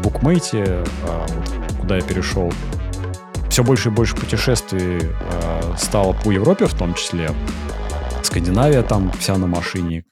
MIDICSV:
0, 0, Header, 1, 5, 480
1, 0, Start_track
1, 0, Tempo, 413793
1, 41, Time_signature, 4, 2, 24, 8
1, 11482, End_track
2, 0, Start_track
2, 0, Title_t, "Supersaw synth"
2, 0, Program_c, 0, 81
2, 0, Note_on_c, 0, 54, 80
2, 0, Note_on_c, 0, 66, 78
2, 0, Note_on_c, 0, 69, 78
2, 0, Note_on_c, 0, 73, 96
2, 3835, Note_off_c, 0, 66, 0
2, 3835, Note_off_c, 0, 69, 0
2, 3835, Note_off_c, 0, 73, 0
2, 3836, Note_off_c, 0, 54, 0
2, 3880, Note_on_c, 0, 71, 76
2, 3881, Note_on_c, 0, 56, 85
2, 3881, Note_on_c, 0, 68, 77
2, 3881, Note_on_c, 0, 74, 94
2, 11482, Note_off_c, 0, 56, 0
2, 11482, Note_off_c, 0, 68, 0
2, 11482, Note_off_c, 0, 71, 0
2, 11482, Note_off_c, 0, 74, 0
2, 11482, End_track
3, 0, Start_track
3, 0, Title_t, "Wobble bass"
3, 0, Program_c, 1, 39
3, 41, Note_on_c, 1, 30, 99
3, 263, Note_off_c, 1, 30, 0
3, 762, Note_on_c, 1, 37, 98
3, 1223, Note_off_c, 1, 37, 0
3, 1482, Note_on_c, 1, 33, 99
3, 1943, Note_off_c, 1, 33, 0
3, 1961, Note_on_c, 1, 37, 99
3, 2662, Note_off_c, 1, 37, 0
3, 2681, Note_on_c, 1, 30, 97
3, 3143, Note_off_c, 1, 30, 0
3, 3161, Note_on_c, 1, 42, 99
3, 3622, Note_off_c, 1, 42, 0
3, 3881, Note_on_c, 1, 32, 97
3, 4102, Note_off_c, 1, 32, 0
3, 4600, Note_on_c, 1, 38, 100
3, 5062, Note_off_c, 1, 38, 0
3, 7721, Note_on_c, 1, 32, 92
3, 7942, Note_off_c, 1, 32, 0
3, 8441, Note_on_c, 1, 38, 101
3, 8903, Note_off_c, 1, 38, 0
3, 9764, Note_on_c, 1, 32, 97
3, 10225, Note_off_c, 1, 32, 0
3, 11482, End_track
4, 0, Start_track
4, 0, Title_t, "Wobble bass"
4, 0, Program_c, 2, 39
4, 1241, Note_on_c, 2, 30, 95
4, 1463, Note_off_c, 2, 30, 0
4, 5081, Note_on_c, 2, 32, 96
4, 5302, Note_off_c, 2, 32, 0
4, 6041, Note_on_c, 2, 30, 97
4, 6982, Note_off_c, 2, 30, 0
4, 7001, Note_on_c, 2, 32, 104
4, 7222, Note_off_c, 2, 32, 0
4, 8921, Note_on_c, 2, 32, 95
4, 9142, Note_off_c, 2, 32, 0
4, 9161, Note_on_c, 2, 38, 99
4, 9265, Note_off_c, 2, 38, 0
4, 9284, Note_on_c, 2, 35, 90
4, 9505, Note_off_c, 2, 35, 0
4, 10245, Note_on_c, 2, 30, 101
4, 10601, Note_off_c, 2, 30, 0
4, 11482, End_track
5, 0, Start_track
5, 0, Title_t, "Drums"
5, 41, Note_on_c, 9, 36, 127
5, 41, Note_on_c, 9, 42, 88
5, 157, Note_off_c, 9, 36, 0
5, 157, Note_off_c, 9, 42, 0
5, 405, Note_on_c, 9, 37, 56
5, 405, Note_on_c, 9, 42, 51
5, 521, Note_off_c, 9, 37, 0
5, 521, Note_off_c, 9, 42, 0
5, 521, Note_on_c, 9, 42, 82
5, 637, Note_off_c, 9, 42, 0
5, 761, Note_on_c, 9, 36, 115
5, 761, Note_on_c, 9, 42, 54
5, 877, Note_off_c, 9, 36, 0
5, 877, Note_off_c, 9, 42, 0
5, 1002, Note_on_c, 9, 38, 127
5, 1002, Note_on_c, 9, 42, 82
5, 1118, Note_off_c, 9, 38, 0
5, 1118, Note_off_c, 9, 42, 0
5, 1241, Note_on_c, 9, 37, 54
5, 1241, Note_on_c, 9, 42, 57
5, 1357, Note_off_c, 9, 37, 0
5, 1357, Note_off_c, 9, 42, 0
5, 1481, Note_on_c, 9, 42, 83
5, 1597, Note_off_c, 9, 42, 0
5, 1720, Note_on_c, 9, 42, 54
5, 1836, Note_off_c, 9, 42, 0
5, 1961, Note_on_c, 9, 36, 118
5, 1961, Note_on_c, 9, 42, 79
5, 2077, Note_off_c, 9, 36, 0
5, 2077, Note_off_c, 9, 42, 0
5, 2325, Note_on_c, 9, 37, 58
5, 2325, Note_on_c, 9, 42, 50
5, 2441, Note_off_c, 9, 37, 0
5, 2441, Note_off_c, 9, 42, 0
5, 2441, Note_on_c, 9, 42, 82
5, 2557, Note_off_c, 9, 42, 0
5, 2681, Note_on_c, 9, 36, 61
5, 2681, Note_on_c, 9, 42, 54
5, 2797, Note_off_c, 9, 36, 0
5, 2797, Note_off_c, 9, 42, 0
5, 2921, Note_on_c, 9, 38, 121
5, 2921, Note_on_c, 9, 42, 79
5, 3037, Note_off_c, 9, 38, 0
5, 3037, Note_off_c, 9, 42, 0
5, 3045, Note_on_c, 9, 37, 59
5, 3161, Note_off_c, 9, 37, 0
5, 3161, Note_on_c, 9, 36, 115
5, 3161, Note_on_c, 9, 37, 53
5, 3161, Note_on_c, 9, 42, 52
5, 3277, Note_off_c, 9, 36, 0
5, 3277, Note_off_c, 9, 37, 0
5, 3277, Note_off_c, 9, 42, 0
5, 3402, Note_on_c, 9, 42, 81
5, 3518, Note_off_c, 9, 42, 0
5, 3524, Note_on_c, 9, 37, 75
5, 3640, Note_off_c, 9, 37, 0
5, 3642, Note_on_c, 9, 42, 51
5, 3758, Note_off_c, 9, 42, 0
5, 3881, Note_on_c, 9, 36, 117
5, 3881, Note_on_c, 9, 42, 83
5, 3997, Note_off_c, 9, 36, 0
5, 3997, Note_off_c, 9, 42, 0
5, 4245, Note_on_c, 9, 37, 60
5, 4245, Note_on_c, 9, 42, 49
5, 4361, Note_off_c, 9, 37, 0
5, 4361, Note_off_c, 9, 42, 0
5, 4361, Note_on_c, 9, 42, 81
5, 4477, Note_off_c, 9, 42, 0
5, 4601, Note_on_c, 9, 36, 106
5, 4601, Note_on_c, 9, 42, 53
5, 4717, Note_off_c, 9, 36, 0
5, 4717, Note_off_c, 9, 42, 0
5, 4841, Note_on_c, 9, 38, 126
5, 4841, Note_on_c, 9, 42, 76
5, 4957, Note_off_c, 9, 38, 0
5, 4957, Note_off_c, 9, 42, 0
5, 5081, Note_on_c, 9, 37, 55
5, 5081, Note_on_c, 9, 42, 52
5, 5197, Note_off_c, 9, 37, 0
5, 5197, Note_off_c, 9, 42, 0
5, 5320, Note_on_c, 9, 42, 77
5, 5436, Note_off_c, 9, 42, 0
5, 5560, Note_on_c, 9, 42, 51
5, 5676, Note_off_c, 9, 42, 0
5, 5800, Note_on_c, 9, 42, 77
5, 5801, Note_on_c, 9, 36, 120
5, 5916, Note_off_c, 9, 42, 0
5, 5917, Note_off_c, 9, 36, 0
5, 6164, Note_on_c, 9, 37, 66
5, 6164, Note_on_c, 9, 42, 50
5, 6280, Note_off_c, 9, 37, 0
5, 6280, Note_off_c, 9, 42, 0
5, 6280, Note_on_c, 9, 42, 77
5, 6396, Note_off_c, 9, 42, 0
5, 6520, Note_on_c, 9, 42, 51
5, 6521, Note_on_c, 9, 36, 60
5, 6636, Note_off_c, 9, 42, 0
5, 6637, Note_off_c, 9, 36, 0
5, 6760, Note_on_c, 9, 38, 115
5, 6760, Note_on_c, 9, 42, 76
5, 6876, Note_off_c, 9, 38, 0
5, 6876, Note_off_c, 9, 42, 0
5, 6884, Note_on_c, 9, 37, 69
5, 7000, Note_off_c, 9, 37, 0
5, 7001, Note_on_c, 9, 36, 107
5, 7001, Note_on_c, 9, 37, 56
5, 7001, Note_on_c, 9, 42, 55
5, 7117, Note_off_c, 9, 36, 0
5, 7117, Note_off_c, 9, 37, 0
5, 7117, Note_off_c, 9, 42, 0
5, 7241, Note_on_c, 9, 42, 73
5, 7357, Note_off_c, 9, 42, 0
5, 7364, Note_on_c, 9, 37, 84
5, 7480, Note_off_c, 9, 37, 0
5, 7481, Note_on_c, 9, 42, 51
5, 7597, Note_off_c, 9, 42, 0
5, 7720, Note_on_c, 9, 42, 82
5, 7721, Note_on_c, 9, 36, 121
5, 7836, Note_off_c, 9, 42, 0
5, 7837, Note_off_c, 9, 36, 0
5, 8085, Note_on_c, 9, 37, 64
5, 8085, Note_on_c, 9, 42, 53
5, 8201, Note_off_c, 9, 37, 0
5, 8201, Note_off_c, 9, 42, 0
5, 8201, Note_on_c, 9, 42, 81
5, 8317, Note_off_c, 9, 42, 0
5, 8441, Note_on_c, 9, 36, 107
5, 8441, Note_on_c, 9, 42, 52
5, 8557, Note_off_c, 9, 36, 0
5, 8557, Note_off_c, 9, 42, 0
5, 8681, Note_on_c, 9, 38, 116
5, 8681, Note_on_c, 9, 42, 78
5, 8797, Note_off_c, 9, 38, 0
5, 8797, Note_off_c, 9, 42, 0
5, 8921, Note_on_c, 9, 37, 60
5, 8921, Note_on_c, 9, 42, 54
5, 9037, Note_off_c, 9, 37, 0
5, 9037, Note_off_c, 9, 42, 0
5, 9161, Note_on_c, 9, 42, 79
5, 9277, Note_off_c, 9, 42, 0
5, 9401, Note_on_c, 9, 42, 51
5, 9517, Note_off_c, 9, 42, 0
5, 9641, Note_on_c, 9, 36, 116
5, 9641, Note_on_c, 9, 42, 84
5, 9757, Note_off_c, 9, 36, 0
5, 9757, Note_off_c, 9, 42, 0
5, 10004, Note_on_c, 9, 37, 64
5, 10004, Note_on_c, 9, 42, 54
5, 10120, Note_off_c, 9, 37, 0
5, 10120, Note_off_c, 9, 42, 0
5, 10121, Note_on_c, 9, 42, 89
5, 10237, Note_off_c, 9, 42, 0
5, 10361, Note_on_c, 9, 36, 58
5, 10361, Note_on_c, 9, 42, 55
5, 10477, Note_off_c, 9, 36, 0
5, 10477, Note_off_c, 9, 42, 0
5, 10601, Note_on_c, 9, 38, 122
5, 10601, Note_on_c, 9, 42, 81
5, 10717, Note_off_c, 9, 38, 0
5, 10717, Note_off_c, 9, 42, 0
5, 10724, Note_on_c, 9, 37, 66
5, 10840, Note_off_c, 9, 37, 0
5, 10840, Note_on_c, 9, 37, 58
5, 10840, Note_on_c, 9, 42, 55
5, 10956, Note_off_c, 9, 37, 0
5, 10956, Note_off_c, 9, 42, 0
5, 11081, Note_on_c, 9, 38, 60
5, 11081, Note_on_c, 9, 42, 82
5, 11197, Note_off_c, 9, 38, 0
5, 11197, Note_off_c, 9, 42, 0
5, 11204, Note_on_c, 9, 37, 82
5, 11320, Note_off_c, 9, 37, 0
5, 11321, Note_on_c, 9, 42, 53
5, 11437, Note_off_c, 9, 42, 0
5, 11482, End_track
0, 0, End_of_file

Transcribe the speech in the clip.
Букмейте, а, вот куда я перешел, все больше и больше путешествий э, стало по Европе в том числе. Скандинавия там вся на машине,